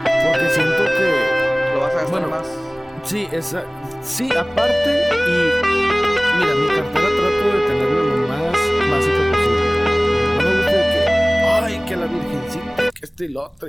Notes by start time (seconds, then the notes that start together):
Already playing: C3 D4 E4 G4
0.07 E5
0.34 C5
0.60 B4
0.86 C5
4.30 E2 G#3 B3 D4 B4 F#5
4.58 D5
5.11 B4
5.63 G4
5.90 G#4
6.04 G#4
6.16 B4
6.43 G#4
6.70 G4
6.96 G#4
8.54 G#4
8.81 G4
9.34 G#4
9.87 G#4
10.40 B4
10.67 D5
11.08 E5
12.79 B4 D5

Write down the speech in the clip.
Porque siento que lo vas a gastar Bueno, más. Sí, esa, sí, aparte y mira, mi cartera trato de tenerla lo más básica posible. No me gusta de que, ay, que la virgencita y que este y lo otro